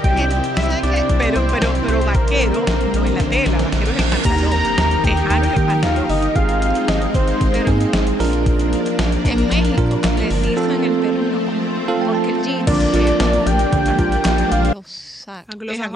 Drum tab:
CC |----------------|----------------|x---------------|----------------|
HH |xxxxxxxxxxxxxxxx|xxxxxxxxxxxxxxxx|xxxxxxxxxxxxxxox|xxxxxxxxxxxxxxox|
CP |----------------|----------------|----------------|----------------|
SD |----o-------o---|----o---o-ooo-oo|----o-------o---|----o-------o---|
BD |o-------o-------|o-------o-------|o-----o---o-----|o-----o-o-o-----|

CC |----------------|----------------|x---------------|
HH |xxxxxxxxxxxxxxox|----------------|xxxxxxxxxxxxxxxx|
CP |------------x---|----------------|------------x---|
SD |----o-------o---|----------------|----o-------o---|
BD |o-----o---o-----|----------------|o-------o-o-----|